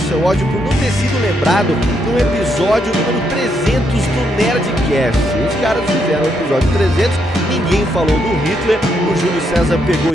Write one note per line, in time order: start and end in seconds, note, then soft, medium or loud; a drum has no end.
0.00 0.31 D2 loud
0.00 0.71 A3 medium
0.00 0.71 D4 medium
0.00 0.72 F#4 medium
0.33 0.51 C2 medium
0.33 0.72 A4 medium
0.33 kick medium
0.33 closed hi-hat medium
0.52 0.69 A1 medium
0.71 2.20 G1 loud
0.71 3.33 G3 medium
0.71 kick loud
0.71 crash loud
1.08 2.93 F4 medium
1.08 ride medium
1.45 3.30 A#3 medium
1.45 snare loud
1.45 ride loud
1.81 2.55 G4 medium
1.81 kick medium
1.81 ride medium
2.19 2.94 D2 loud
2.19 2.92 D5 medium
2.19 kick loud
2.19 ride loud
2.56 4.77 G4 medium
2.56 ride medium
2.93 3.63 G2 loud
2.93 3.67 D5 medium
2.93 snare loud
2.93 ride loud
3.30 3.67 F4 medium
3.30 ride medium
3.66 5.14 C2 loud
3.66 5.51 C3 medium
3.66 kick loud
3.66 ride loud
4.03 5.88 D#4 medium
4.03 ride medium
4.40 6.25 C4 medium
4.40 snare loud
4.40 ride loud
4.77 5.49 G4 medium
4.77 kick medium
4.77 ride medium
5.14 5.88 G2 loud
5.14 5.87 D5 medium
5.14 kick loud
5.14 ride loud
5.50 6.61 G4 medium
5.50 snare soft
5.50 ride medium
5.87 6.57 C3 loud
5.87 6.61 D5 medium
5.87 snare loud
5.87 ride loud
6.24 6.61 D#4 medium
6.24 ride medium
6.61 8.09 F2 loud
6.61 8.45 F3 medium
6.61 kick loud
6.61 crash loud
6.98 8.82 C4 medium
6.98 ride medium
7.34 9.18 G3 medium
7.34 snare loud
7.34 ride loud
7.72 8.44 G4 medium
7.72 kick medium
7.72 ride medium
8.08 8.84 C2 loud
8.08 8.80 A4 medium
8.08 kick loud
8.08 ride loud
8.45 9.55 G4 medium
8.45 ride medium
8.82 9.52 F3 loud
8.82 9.55 A4 medium
8.82 snare loud
8.82 ride loud
9.19 9.56 C4 medium
9.19 ride medium
9.55 10.10 D2 loud
9.55 10.10 D3 medium
9.55 kick loud
9.55 ride loud
9.92 10.10 D4 medium
9.92 snare soft
9.92 ride medium